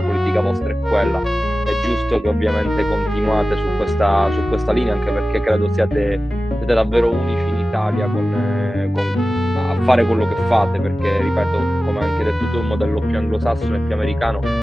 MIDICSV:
0, 0, Header, 1, 4, 480
1, 0, Start_track
1, 0, Tempo, 406504
1, 13, Time_signature, 4, 2, 24, 8
1, 17262, End_track
2, 0, Start_track
2, 0, Title_t, "Trumpet"
2, 0, Program_c, 0, 56
2, 38, Note_on_c, 0, 66, 105
2, 698, Note_off_c, 0, 66, 0
2, 985, Note_on_c, 0, 70, 98
2, 1425, Note_off_c, 0, 70, 0
2, 1469, Note_on_c, 0, 73, 105
2, 1907, Note_off_c, 0, 73, 0
2, 1960, Note_on_c, 0, 73, 109
2, 2618, Note_off_c, 0, 73, 0
2, 2912, Note_on_c, 0, 71, 99
2, 3148, Note_on_c, 0, 70, 94
2, 3165, Note_off_c, 0, 71, 0
2, 3631, Note_on_c, 0, 68, 93
2, 3649, Note_off_c, 0, 70, 0
2, 4819, Note_off_c, 0, 68, 0
2, 4830, Note_on_c, 0, 66, 94
2, 5552, Note_on_c, 0, 68, 84
2, 5570, Note_off_c, 0, 66, 0
2, 7219, Note_off_c, 0, 68, 0
2, 8185, Note_on_c, 0, 70, 76
2, 8400, Note_off_c, 0, 70, 0
2, 8419, Note_on_c, 0, 68, 88
2, 9150, Note_on_c, 0, 65, 76
2, 9168, Note_off_c, 0, 68, 0
2, 9384, Note_on_c, 0, 66, 78
2, 9401, Note_off_c, 0, 65, 0
2, 9626, Note_on_c, 0, 68, 80
2, 9644, Note_off_c, 0, 66, 0
2, 10337, Note_off_c, 0, 68, 0
2, 10587, Note_on_c, 0, 71, 102
2, 10801, Note_off_c, 0, 71, 0
2, 10830, Note_on_c, 0, 69, 91
2, 11555, Note_on_c, 0, 66, 81
2, 11572, Note_off_c, 0, 69, 0
2, 11782, Note_off_c, 0, 66, 0
2, 11787, Note_on_c, 0, 68, 86
2, 12027, Note_on_c, 0, 70, 86
2, 12045, Note_off_c, 0, 68, 0
2, 12739, Note_off_c, 0, 70, 0
2, 12994, Note_on_c, 0, 72, 87
2, 13226, Note_on_c, 0, 70, 89
2, 13244, Note_off_c, 0, 72, 0
2, 13956, Note_on_c, 0, 68, 82
2, 13973, Note_off_c, 0, 70, 0
2, 14174, Note_off_c, 0, 68, 0
2, 14181, Note_on_c, 0, 70, 88
2, 14421, Note_on_c, 0, 71, 88
2, 14439, Note_off_c, 0, 70, 0
2, 15136, Note_off_c, 0, 71, 0
2, 17055, Note_on_c, 0, 74, 103
2, 17262, Note_off_c, 0, 74, 0
2, 17262, End_track
3, 0, Start_track
3, 0, Title_t, "Grand piano"
3, 0, Program_c, 1, 0
3, 0, Note_on_c, 1, 54, 75
3, 0, Note_on_c, 1, 77, 80
3, 395, Note_off_c, 1, 54, 0
3, 398, Note_off_c, 1, 77, 0
3, 490, Note_on_c, 1, 58, 70
3, 493, Note_on_c, 1, 70, 67
3, 688, Note_off_c, 1, 58, 0
3, 690, Note_off_c, 1, 70, 0
3, 719, Note_on_c, 1, 61, 77
3, 728, Note_on_c, 1, 73, 74
3, 1118, Note_off_c, 1, 61, 0
3, 1123, Note_off_c, 1, 73, 0
3, 1202, Note_on_c, 1, 65, 88
3, 1206, Note_on_c, 1, 53, 86
3, 1600, Note_off_c, 1, 65, 0
3, 1602, Note_off_c, 1, 53, 0
3, 1677, Note_on_c, 1, 56, 73
3, 1681, Note_on_c, 1, 68, 78
3, 2076, Note_off_c, 1, 56, 0
3, 2078, Note_off_c, 1, 68, 0
3, 2168, Note_on_c, 1, 64, 71
3, 2171, Note_on_c, 1, 76, 77
3, 2562, Note_off_c, 1, 64, 0
3, 2565, Note_off_c, 1, 76, 0
3, 2653, Note_on_c, 1, 58, 76
3, 2661, Note_on_c, 1, 70, 78
3, 3045, Note_off_c, 1, 58, 0
3, 3050, Note_off_c, 1, 70, 0
3, 3123, Note_on_c, 1, 51, 83
3, 3130, Note_on_c, 1, 63, 83
3, 3519, Note_off_c, 1, 51, 0
3, 3523, Note_off_c, 1, 63, 0
3, 3601, Note_on_c, 1, 56, 79
3, 3607, Note_on_c, 1, 68, 75
3, 3801, Note_off_c, 1, 56, 0
3, 3804, Note_off_c, 1, 68, 0
3, 3846, Note_on_c, 1, 51, 83
3, 3851, Note_on_c, 1, 63, 79
3, 4240, Note_off_c, 1, 51, 0
3, 4243, Note_off_c, 1, 63, 0
3, 4329, Note_on_c, 1, 66, 68
3, 4330, Note_on_c, 1, 54, 70
3, 4525, Note_off_c, 1, 66, 0
3, 4526, Note_off_c, 1, 54, 0
3, 4564, Note_on_c, 1, 56, 72
3, 4566, Note_on_c, 1, 68, 74
3, 4959, Note_off_c, 1, 56, 0
3, 4960, Note_off_c, 1, 68, 0
3, 5043, Note_on_c, 1, 51, 89
3, 5047, Note_on_c, 1, 63, 84
3, 5438, Note_off_c, 1, 51, 0
3, 5441, Note_off_c, 1, 63, 0
3, 5526, Note_on_c, 1, 54, 76
3, 5528, Note_on_c, 1, 66, 77
3, 5920, Note_off_c, 1, 54, 0
3, 5921, Note_off_c, 1, 66, 0
3, 6010, Note_on_c, 1, 62, 76
3, 6013, Note_on_c, 1, 74, 75
3, 6402, Note_off_c, 1, 62, 0
3, 6404, Note_off_c, 1, 74, 0
3, 6487, Note_on_c, 1, 56, 74
3, 6497, Note_on_c, 1, 68, 71
3, 6880, Note_off_c, 1, 56, 0
3, 6886, Note_off_c, 1, 68, 0
3, 6974, Note_on_c, 1, 50, 88
3, 6977, Note_on_c, 1, 62, 83
3, 7364, Note_off_c, 1, 50, 0
3, 7366, Note_off_c, 1, 62, 0
3, 7444, Note_on_c, 1, 68, 74
3, 7446, Note_on_c, 1, 56, 76
3, 7642, Note_off_c, 1, 68, 0
3, 7643, Note_off_c, 1, 56, 0
3, 7683, Note_on_c, 1, 49, 75
3, 7685, Note_on_c, 1, 61, 78
3, 8078, Note_off_c, 1, 49, 0
3, 8080, Note_off_c, 1, 61, 0
3, 8165, Note_on_c, 1, 65, 68
3, 8167, Note_on_c, 1, 53, 65
3, 8362, Note_off_c, 1, 65, 0
3, 8363, Note_off_c, 1, 53, 0
3, 8406, Note_on_c, 1, 49, 78
3, 8407, Note_on_c, 1, 61, 82
3, 8800, Note_off_c, 1, 49, 0
3, 8801, Note_off_c, 1, 61, 0
3, 8880, Note_on_c, 1, 65, 74
3, 8882, Note_on_c, 1, 53, 75
3, 9277, Note_off_c, 1, 65, 0
3, 9278, Note_off_c, 1, 53, 0
3, 9351, Note_on_c, 1, 47, 86
3, 9359, Note_on_c, 1, 59, 84
3, 9555, Note_off_c, 1, 47, 0
3, 9559, Note_off_c, 1, 59, 0
3, 9605, Note_on_c, 1, 51, 68
3, 9607, Note_on_c, 1, 63, 65
3, 9803, Note_off_c, 1, 51, 0
3, 9804, Note_off_c, 1, 63, 0
3, 9853, Note_on_c, 1, 47, 83
3, 9857, Note_on_c, 1, 59, 82
3, 10245, Note_off_c, 1, 47, 0
3, 10247, Note_off_c, 1, 59, 0
3, 10317, Note_on_c, 1, 50, 71
3, 10320, Note_on_c, 1, 62, 73
3, 10716, Note_off_c, 1, 50, 0
3, 10718, Note_off_c, 1, 62, 0
3, 10791, Note_on_c, 1, 47, 83
3, 10797, Note_on_c, 1, 59, 88
3, 11192, Note_off_c, 1, 47, 0
3, 11196, Note_off_c, 1, 59, 0
3, 11274, Note_on_c, 1, 49, 74
3, 11281, Note_on_c, 1, 61, 78
3, 11477, Note_off_c, 1, 49, 0
3, 11481, Note_off_c, 1, 61, 0
3, 11525, Note_on_c, 1, 46, 76
3, 11527, Note_on_c, 1, 58, 76
3, 11921, Note_off_c, 1, 46, 0
3, 11922, Note_off_c, 1, 58, 0
3, 12015, Note_on_c, 1, 61, 68
3, 12017, Note_on_c, 1, 49, 70
3, 12210, Note_off_c, 1, 61, 0
3, 12211, Note_off_c, 1, 49, 0
3, 12251, Note_on_c, 1, 46, 87
3, 12257, Note_on_c, 1, 58, 83
3, 12644, Note_off_c, 1, 46, 0
3, 12648, Note_off_c, 1, 58, 0
3, 12732, Note_on_c, 1, 49, 80
3, 12736, Note_on_c, 1, 61, 71
3, 13125, Note_off_c, 1, 49, 0
3, 13127, Note_off_c, 1, 61, 0
3, 13207, Note_on_c, 1, 48, 82
3, 13207, Note_on_c, 1, 60, 82
3, 13405, Note_off_c, 1, 48, 0
3, 13405, Note_off_c, 1, 60, 0
3, 13442, Note_on_c, 1, 51, 68
3, 13447, Note_on_c, 1, 63, 71
3, 13643, Note_off_c, 1, 51, 0
3, 13645, Note_off_c, 1, 63, 0
3, 13679, Note_on_c, 1, 48, 83
3, 13684, Note_on_c, 1, 60, 80
3, 14078, Note_off_c, 1, 48, 0
3, 14080, Note_off_c, 1, 60, 0
3, 14165, Note_on_c, 1, 50, 71
3, 14169, Note_on_c, 1, 62, 73
3, 14561, Note_off_c, 1, 50, 0
3, 14564, Note_off_c, 1, 62, 0
3, 14643, Note_on_c, 1, 47, 86
3, 14651, Note_on_c, 1, 59, 82
3, 15040, Note_off_c, 1, 47, 0
3, 15044, Note_off_c, 1, 59, 0
3, 15121, Note_on_c, 1, 49, 76
3, 15121, Note_on_c, 1, 61, 75
3, 15322, Note_off_c, 1, 49, 0
3, 15322, Note_off_c, 1, 61, 0
3, 15367, Note_on_c, 1, 46, 77
3, 15374, Note_on_c, 1, 58, 78
3, 15762, Note_off_c, 1, 46, 0
3, 15766, Note_off_c, 1, 58, 0
3, 15844, Note_on_c, 1, 49, 69
3, 15845, Note_on_c, 1, 61, 67
3, 16044, Note_off_c, 1, 49, 0
3, 16044, Note_off_c, 1, 61, 0
3, 16068, Note_on_c, 1, 46, 81
3, 16075, Note_on_c, 1, 58, 83
3, 16471, Note_off_c, 1, 46, 0
3, 16475, Note_off_c, 1, 58, 0
3, 16563, Note_on_c, 1, 49, 76
3, 16565, Note_on_c, 1, 61, 74
3, 16960, Note_off_c, 1, 49, 0
3, 16960, Note_off_c, 1, 61, 0
3, 17034, Note_on_c, 1, 46, 84
3, 17034, Note_on_c, 1, 58, 88
3, 17237, Note_off_c, 1, 46, 0
3, 17238, Note_off_c, 1, 58, 0
3, 17262, End_track
4, 0, Start_track
4, 0, Title_t, "Sub bass"
4, 0, Program_c, 2, 38
4, 0, Note_on_c, 2, 42, 93
4, 655, Note_off_c, 2, 42, 0
4, 718, Note_on_c, 2, 37, 94
4, 1397, Note_off_c, 2, 37, 0
4, 1439, Note_on_c, 2, 34, 95
4, 2573, Note_off_c, 2, 34, 0
4, 2645, Note_on_c, 2, 39, 91
4, 3094, Note_off_c, 2, 39, 0
4, 3123, Note_on_c, 2, 34, 81
4, 3349, Note_off_c, 2, 34, 0
4, 3365, Note_on_c, 2, 32, 96
4, 4495, Note_off_c, 2, 32, 0
4, 4567, Note_on_c, 2, 39, 99
4, 5240, Note_off_c, 2, 39, 0
4, 5278, Note_on_c, 2, 34, 96
4, 6411, Note_off_c, 2, 34, 0
4, 6484, Note_on_c, 2, 42, 95
4, 6932, Note_off_c, 2, 42, 0
4, 6968, Note_on_c, 2, 35, 77
4, 7190, Note_off_c, 2, 35, 0
4, 7203, Note_on_c, 2, 34, 90
4, 8334, Note_off_c, 2, 34, 0
4, 8404, Note_on_c, 2, 41, 92
4, 9079, Note_off_c, 2, 41, 0
4, 9123, Note_on_c, 2, 44, 86
4, 10255, Note_off_c, 2, 44, 0
4, 10319, Note_on_c, 2, 43, 89
4, 10997, Note_off_c, 2, 43, 0
4, 11045, Note_on_c, 2, 42, 94
4, 12177, Note_off_c, 2, 42, 0
4, 12251, Note_on_c, 2, 42, 93
4, 12924, Note_off_c, 2, 42, 0
4, 12972, Note_on_c, 2, 41, 90
4, 14100, Note_off_c, 2, 41, 0
4, 14176, Note_on_c, 2, 40, 90
4, 14620, Note_off_c, 2, 40, 0
4, 14650, Note_on_c, 2, 40, 75
4, 14874, Note_off_c, 2, 40, 0
4, 14895, Note_on_c, 2, 39, 93
4, 16022, Note_off_c, 2, 39, 0
4, 16082, Note_on_c, 2, 39, 93
4, 16759, Note_off_c, 2, 39, 0
4, 16811, Note_on_c, 2, 36, 91
4, 17262, Note_off_c, 2, 36, 0
4, 17262, End_track
0, 0, End_of_file